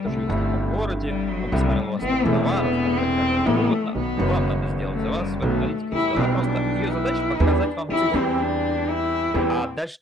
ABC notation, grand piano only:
X:1
M:4/4
L:1/8
Q:1/4=123
K:Clyd
V:1 name="Grand piano" clef=bass
[C,,C,D,G,CE] [G,,,G,,D,G,CE]4- [G,,,G,,D,G,CE] [C,,C,D,G,CE] z | [A,,,A,,C,E,A,E] [E,,,E,,C,E,A,E]4- [E,,,E,,C,E,A,E] [A,,,A,,C,E,A,E] z | [B,,,B,,^D,F,B,F] [F,,,F,,D,F,B,F]4- [F,,,F,,D,F,B,F] [B,,,B,,D,F,B,F] z | [E,,E,G,B,G] [B,,,B,,E,G,B,G]4- [B,,,B,,E,G,B,G] [E,,E,G,B,G] z |
[E,,E,G,CG] [E,,E,G,CG]4- [E,,E,G,CG] [E,,E,G,CG] z |]